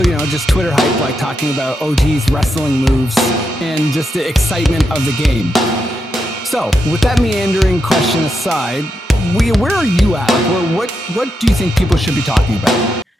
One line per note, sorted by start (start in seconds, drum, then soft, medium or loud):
0.04 kick medium
0.19 crash medium
0.49 kick medium
0.78 snare loud
0.78 crash medium
1.38 crash medium
1.98 kick loud
1.98 crash medium
2.28 kick medium
2.43 kick medium
2.57 crash medium
2.87 kick medium
3.17 snare loud
3.17 crash medium
3.77 crash medium
4.36 kick loud
4.36 crash medium
4.66 kick medium
4.80 kick medium
4.95 crash medium
5.25 kick medium
5.55 snare loud
5.55 crash medium
6.14 snare soft
6.14 crash medium
6.73 kick loud
6.73 crash medium
7.03 kick loud
7.17 kick medium
7.32 crash medium
7.62 kick medium
7.91 snare loud
7.91 crash medium
8.51 crash medium
9.10 kick loud
9.10 crash medium
9.40 kick medium
9.54 kick medium
9.70 crash medium
9.99 kick medium
10.28 snare loud
10.28 crash medium
10.89 crash medium
11.48 kick loud
11.48 crash medium
11.77 kick loud
11.92 kick medium
12.08 crash medium
12.37 kick medium
12.67 snare loud
12.67 crash medium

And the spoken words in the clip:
you know just Twitter hype, like talking about OG's wrestling moves and just the excitement of the game. So, with that meandering question aside, we where are you at? Like, what what what do you think people should be talking about?